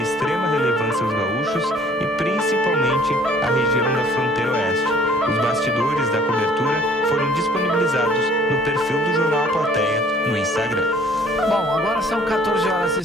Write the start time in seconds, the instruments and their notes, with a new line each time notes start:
Already playing: hurdy-gurdy D3 A3, bagpipes A4, harp A4 C5 D5
0.20 harp A4, bagpipes C5
0.25 bagpipes A4
0.58 bagpipes A#4, harp A#4
0.76 bagpipes A4
0.90 harp C5, bagpipes C5 D5
1.10 bagpipes D5
1.14 harp D5
1.47 bagpipes E5
1.56 bagpipes D5
1.64 bagpipes C5
1.71 bagpipes E5
1.75 bagpipes D5
2.19 hurdy-gurdy D3 A3
2.37 harp A4, bagpipes A4, shawm A5
2.70 harp A#4, shawm A#5 C6
2.74 bagpipes A#4
2.88 harp C5, bagpipes D5
2.93 bagpipes C5, shawm C6
3.12 shawm C6
3.25 harp D5, bagpipes D5 E5, shawm D6
3.46 harp A#4, bagpipes A#4, shawm A#5
3.62 harp A#4
3.82 harp A4, bagpipes A4, shawm A5
3.86 bagpipes G4
3.93 harp A4, bagpipes A4
3.97 shawm A5
4.44 bagpipes A#4
4.52 harp A4, bagpipes A4, shawm A5
4.61 shawm A#5
4.69 shawm A5
4.86 harp A#4, bagpipes C5, shawm A#5
4.90 bagpipes A#4
5.04 harp C5, shawm C6
5.09 bagpipes C5
5.22 harp D5, bagpipes E5, shawm D6
5.26 bagpipes D5
5.39 harp D5, bagpipes D5 E5, shawm D6
5.49 bagpipes E5
5.56 harp D5, bagpipes D5, shawm D6
5.74 harp C5, shawm D6
5.79 bagpipes C5, shawm C6
5.94 harp A#4, shawm A#5
5.98 bagpipes A#4
6.29 harp A4, bagpipes C5, shawm A5
6.33 bagpipes A4
6.48 hurdy-gurdy D3 A3
6.65 harp A4, bagpipes C5, shawm A5
6.69 bagpipes A4
6.83 harp A4
7.01 harp A#4, bagpipes A#4, shawm A#5
7.18 harp C5, bagpipes D5, shawm C6
7.22 bagpipes C5
7.36 harp C5, shawm C6
7.54 harp D5, bagpipes D5, shawm D6
7.70 harp A#4, bagpipes E5, shawm A#5
7.74 bagpipes A#4
7.89 harp A#4
8.06 harp A4, bagpipes C5, shawm A5
8.10 bagpipes A4
8.28 harp A#4, shawm A#5
8.76 harp A4, bagpipes C5, shawm A5
8.80 bagpipes A4
8.95 harp A4
9.13 harp A#4, bagpipes A#4, shawm A#5
9.31 harp A4, bagpipes A4, shawm A5
9.46 harp C5, bagpipes D5, shawm C6
9.50 bagpipes C5
9.60 harp E5
9.64 harp D5, bagpipes D5 E5, shawm D6
10.53 harp A4, bagpipes A4
10.72 hurdy-gurdy D3 A3, harp A#4, bagpipes A#4
10.89 harp C5, bagpipes C5
11.25 harp D5, bagpipes D5
11.39 harp E5, bagpipes F#5
11.43 bagpipes E5
11.77 harp D5, bagpipes D5
11.95 bagpipes C5, harp C5
12.09 bagpipes D5
12.13 bagpipes A#4
12.30 harp A4, bagpipes A4
12.47 harp A#4
12.63 harp A4, bagpipes A4 C5
12.81 harp A#4, bagpipes A#4